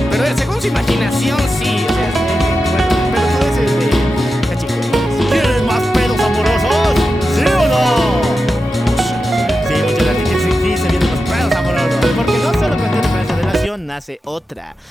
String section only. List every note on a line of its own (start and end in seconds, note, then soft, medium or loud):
0.00 0.34 C#3 medium
0.00 0.36 G#3 medium
0.00 0.37 D#4 medium
0.38 1.38 A#2 medium
0.38 5.41 G#3 medium
0.38 1.38 C#4 medium
1.39 2.14 B2 medium
1.39 3.40 F#4 medium
2.15 4.41 C#3 medium
3.41 4.42 D#4 medium
4.43 5.43 A#2 medium
4.43 5.43 C#4 medium
5.44 6.20 B2 medium
5.44 11.48 G#3 medium
5.44 7.45 F#4 medium
6.21 8.46 C#3 medium
7.47 8.47 D#4 medium
8.49 9.49 A#2 medium
8.49 9.49 C#4 medium
9.50 10.25 B2 medium
9.50 11.50 F#4 medium
10.25 12.51 C#3 medium
11.52 12.52 G#3 medium
11.52 12.52 D#4 medium
12.53 13.54 B2 medium
12.53 13.53 A#3 medium
12.53 13.54 F#4 medium